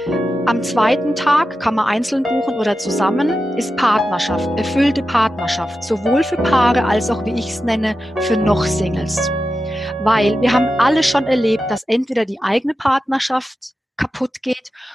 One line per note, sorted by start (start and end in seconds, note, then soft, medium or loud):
0.06 4.28 B2 soft
0.06 4.27 F3 soft
0.06 2.84 F#3 soft
0.06 2.85 C#4 soft
0.06 2.87 D#4 soft
0.06 0.78 A#4 soft
0.12 0.81 C#5 medium
0.80 2.23 A#4 medium
0.80 2.16 D#5 medium
2.24 4.27 A#4 medium
2.24 3.30 F5 medium
2.85 4.26 F#3 soft
2.85 4.27 B3 soft
2.85 4.27 C#4 soft
2.85 4.27 D#4 soft
2.85 4.28 G#4 soft
3.29 3.91 F#5 medium
3.96 5.99 D#5 medium
3.96 5.31 G#5 medium
4.28 6.37 F2 soft
4.28 6.37 F3 soft
4.28 6.36 G#3 soft
4.28 6.37 D#4 soft
4.28 6.37 B4 soft
5.39 6.07 F5 medium
6.06 8.07 D5 medium
6.06 8.17 F#5 medium
6.37 8.44 E2 medium
6.37 8.44 E3 soft
6.37 8.44 F#3 soft
6.37 8.45 G#3 soft
6.37 8.45 D4 soft
6.37 8.45 B4 medium
8.16 10.15 F#4 medium
8.16 8.50 C#5 medium
8.40 11.78 D#2 soft
8.40 11.78 D#3 soft
8.45 11.78 F#3 soft
8.45 11.78 D#4 soft
8.51 9.16 C#5 soft
9.17 10.22 C#5 medium
10.15 11.78 C#3 soft
10.15 11.78 G#3 soft
10.15 11.78 F#4 soft
10.15 11.78 D#5 soft
10.54 11.78 C#5 medium
10.54 11.61 F5 loud
11.59 11.78 F#5 medium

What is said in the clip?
Am zweiten Tag kann man einzeln buchen oder zusammen, ist Partnerschaft, erfüllte Partnerschaft, sowohl für Paare als auch, wie ich es nenne, für noch Singles. Weil wir haben alle schon erlebt, dass entweder die eigene Partnerschaft kaputt geht